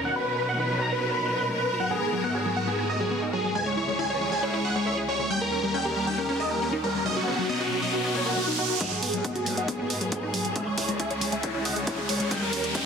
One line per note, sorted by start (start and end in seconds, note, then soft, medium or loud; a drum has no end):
0.00 1.77 C#4 medium
0.05 1.78 B2 medium
0.05 1.78 F#3 medium
0.05 1.78 D#4 medium
0.05 3.52 A#4 medium
0.05 0.15 F#5 medium
0.16 0.25 B4 medium
0.27 0.36 B4 medium
0.38 0.47 B4 medium
0.49 0.58 F#5 medium
0.60 0.69 B4 medium
0.71 0.80 B4 medium
0.82 0.91 A#5 medium
0.92 1.02 B4 medium
1.03 1.13 B4 medium
1.14 1.24 B5 medium
1.25 1.35 B4 medium
1.36 1.46 B4 medium
1.58 1.68 B4 medium
1.69 1.79 B4 medium
1.80 3.53 G#2 medium
1.80 3.53 D#3 medium
1.80 1.90 F#3 medium
1.80 3.53 B3 medium
1.80 3.53 F#4 medium
1.80 1.90 F#5 loud
1.91 1.98 F#3 medium
1.91 2.01 G#4 medium
2.02 2.06 B3 medium
2.02 2.11 G#4 medium
2.13 2.23 F#3 medium
2.13 2.22 G#4 medium
2.24 2.34 B3 loud
2.24 2.33 F#5 medium
2.35 2.42 F#4 medium
2.35 2.44 G#4 medium
2.46 2.53 F#3 medium
2.46 2.55 G#4 medium
2.56 2.61 F#3 medium
2.56 2.66 F#5 medium
2.68 2.75 B3 loud
2.68 2.77 G#4 medium
2.79 2.88 B3 loud
2.79 2.88 G#4 medium
2.89 2.94 B3 medium
2.89 2.99 D#5 medium
3.00 3.11 F#3 medium
3.00 3.10 G#4 medium
3.11 3.22 B3 loud
3.11 3.21 G#4 medium
3.22 3.27 D#4 medium
3.33 3.41 F#3 medium
3.33 3.43 G#4 medium
3.44 3.49 F#3 medium
3.44 3.54 G#4 medium
3.55 5.29 C#2 medium
3.55 5.29 C#3 medium
3.55 3.65 G#3 medium
3.55 5.29 G#3 medium
3.55 5.29 E4 medium
3.55 5.29 G#4 medium
3.55 3.65 G#5 loud
3.66 3.74 G#3 medium
3.66 3.76 C#5 medium
3.77 3.81 E4 medium
3.77 3.87 C#5 medium
3.88 3.98 G#3 medium
3.88 3.98 C#5 medium
3.99 4.09 E4 medium
3.99 4.09 G#5 medium
4.10 4.17 C#5 medium
4.10 4.20 C#5 medium
4.21 4.28 G#3 medium
4.21 4.31 C#5 medium
4.32 4.36 G#3 medium
4.32 4.41 G#5 medium
4.43 4.50 E4 loud
4.43 4.53 C#5 medium
4.54 4.64 E4 loud
4.54 4.63 C#5 medium
4.65 4.69 E4 medium
4.65 4.74 F#5 medium
4.76 4.86 G#3 medium
4.76 4.85 C#5 medium
4.87 4.97 E4 loud
4.87 4.96 C#5 medium
4.97 5.02 G#4 loud
5.08 5.16 G#3 medium
5.08 5.18 C#5 medium
5.19 5.24 G#3 medium
5.19 5.29 C#5 medium
5.30 7.04 D#2 medium
5.30 7.04 D#3 medium
5.30 5.40 G3 medium
5.30 7.04 A#3 medium
5.30 8.77 C#4 medium
5.30 7.04 G4 medium
5.30 5.40 G5 loud
5.30 riser medium
5.41 5.49 G3 medium
5.41 5.51 A#4 medium
5.52 5.57 C#4 medium
5.52 5.62 A#4 medium
5.63 5.74 G3 medium
5.63 5.73 A#4 medium
5.74 5.85 C#4 loud
5.74 5.84 G5 medium
5.85 5.93 G4 medium
5.85 5.95 A#4 medium
5.96 6.04 G3 medium
5.96 6.06 A#4 medium
6.07 6.11 G3 medium
6.07 6.17 G5 medium
6.18 6.25 C#4 loud
6.18 6.28 A#4 medium
6.29 6.39 C#4 loud
6.29 6.39 A#4 medium
6.40 6.44 C#4 medium
6.40 6.49 D#5 medium
6.51 6.61 G3 medium
6.51 6.60 A#4 medium
6.62 6.72 C#4 loud
6.62 6.71 A#4 medium
6.73 6.77 D#4 loud
6.84 6.91 G3 medium
6.84 6.93 A#4 medium
6.95 6.99 G3 medium
6.95 7.04 A#4 medium
7.06 8.79 B2 medium
7.06 7.15 F#3 medium
7.06 8.79 F#3 medium
7.06 8.79 A#3 medium
7.06 8.79 D#4 medium
7.06 7.15 D#5 medium
7.17 7.24 F#3 medium
7.17 7.26 F#4 medium
7.28 7.32 B3 medium
7.28 7.37 F#4 medium
7.38 7.49 F#3 medium
7.38 7.48 F#4 medium
7.49 7.60 B3 medium
7.49 7.59 D#5 medium
7.60 7.68 F#4 medium
7.60 7.70 F#4 medium
7.71 7.79 F#3 medium
7.71 7.81 F#4 medium
7.82 7.87 F#3 medium
7.82 7.92 D#5 medium
7.93 8.01 B3 loud
7.93 8.03 F#4 medium
8.04 8.14 B3 loud
8.04 8.14 F#4 medium
8.15 8.22 A#3 medium
8.15 8.25 C#5 medium
8.26 8.36 F#4 medium
8.26 8.36 A#4 medium
8.37 8.44 A#3 medium
8.37 8.47 F#4 medium
8.48 8.55 D#4 medium
8.59 8.63 D#4 medium
8.59 8.68 F#4 medium
8.70 8.79 F#4 medium
8.70 8.77 A#4 medium
8.81 10.54 G#2 medium
8.81 8.90 F#3 medium
8.81 10.54 F#3 medium
8.81 10.54 A#3 medium
8.81 10.54 B3 medium
8.81 12.28 G#4 medium
8.81 8.90 D#5 medium
8.81 8.90 F#5 loud
8.81 kick loud
8.81 closed hi-hat medium
8.81 riser medium
8.91 8.99 F#3 medium
8.91 9.01 G#4 medium
9.02 9.07 B3 medium
9.02 9.12 G#4 medium
9.02 open hi-hat loud
9.13 9.24 F#3 medium
9.13 9.23 G#4 medium
9.13 closed hi-hat soft
9.24 9.35 B3 loud
9.24 9.34 D#5 medium
9.24 9.34 F#5 medium
9.24 kick loud
9.24 closed hi-hat medium
9.35 9.43 F#4 medium
9.35 9.45 G#4 medium
9.35 closed hi-hat soft
9.46 9.54 F#3 medium
9.46 9.56 G#4 medium
9.46 open hi-hat medium
9.57 9.62 F#3 medium
9.57 9.67 D#5 medium
9.57 9.67 F#5 medium
9.57 closed hi-hat soft
9.68 9.76 B3 loud
9.68 9.78 G#4 medium
9.68 kick loud
9.68 closed hi-hat medium
9.79 9.89 B3 loud
9.79 9.89 G#4 medium
9.90 9.95 B3 medium
9.90 10.00 B4 medium
9.90 10.00 D#5 medium
9.90 open hi-hat loud
10.01 10.12 F#3 medium
10.01 10.11 G#4 medium
10.01 closed hi-hat medium
10.12 10.22 B3 loud
10.12 10.22 G#4 medium
10.12 kick loud
10.12 closed hi-hat medium
10.23 10.27 D#4 loud
10.34 10.41 F#3 medium
10.34 10.44 G#4 medium
10.34 open hi-hat medium
10.45 10.49 F#3 medium
10.45 10.55 G#4 medium
10.45 closed hi-hat medium
10.56 12.29 C#2 medium
10.56 12.29 C#3 medium
10.56 12.29 G#3 medium
10.56 10.65 G#3 medium
10.56 12.29 E4 medium
10.56 10.66 E5 medium
10.56 10.66 G#5 loud
10.56 kick loud
10.56 closed hi-hat medium
10.67 10.74 G#3 medium
10.67 10.76 C#5 medium
10.78 10.82 E4 medium
10.78 10.87 C#5 medium
10.78 kick medium
10.78 open hi-hat loud
10.89 10.99 G#3 medium
10.89 10.98 C#5 medium
10.89 closed hi-hat soft
11.00 11.10 E4 loud
11.00 11.09 E5 medium
11.00 11.09 G#5 medium
11.00 kick loud
11.00 closed hi-hat medium
11.11 11.18 C#5 medium
11.11 11.20 C#5 medium
11.11 closed hi-hat soft
11.21 11.29 G#3 medium
11.21 11.31 C#5 medium
11.21 open hi-hat medium
11.32 11.37 G#3 medium
11.32 11.42 E5 medium
11.32 11.42 G#5 loud
11.32 closed hi-hat soft
11.43 11.51 E4 loud
11.43 11.53 C#5 medium
11.43 kick loud
11.43 closed hi-hat medium
11.54 11.64 E4 loud
11.54 11.64 C#5 medium
11.65 11.70 E4 medium
11.65 11.75 D#5 medium
11.65 11.75 F#5 medium
11.65 open hi-hat loud
11.76 11.87 G#3 medium
11.76 11.86 C#5 medium
11.76 closed hi-hat soft
11.87 11.98 E4 loud
11.87 11.97 C#5 medium
11.87 kick loud
11.87 closed hi-hat medium
11.98 12.03 G#4 loud
12.09 12.17 G#3 medium
12.09 12.19 C#5 medium
12.09 open hi-hat medium
12.20 12.24 G#3 medium
12.20 12.30 C#5 medium
12.20 closed hi-hat soft
12.31 12.85 D#2 medium
12.31 12.85 D#3 medium
12.31 12.41 G3 medium
12.31 12.85 C#4 medium
12.31 12.85 G4 medium
12.31 12.85 A#4 medium
12.31 12.41 D#5 medium
12.31 12.41 G5 medium
12.31 kick loud
12.31 closed hi-hat medium
12.42 12.49 G3 medium
12.42 12.52 A#4 medium
12.53 12.57 C#4 medium
12.53 12.63 A#4 medium
12.53 open hi-hat loud
12.64 12.74 G3 medium
12.64 12.74 A#4 medium
12.64 closed hi-hat soft
12.75 12.85 C#4 loud
12.75 12.85 D#5 medium
12.75 12.85 G5 medium
12.75 kick loud
12.75 closed hi-hat medium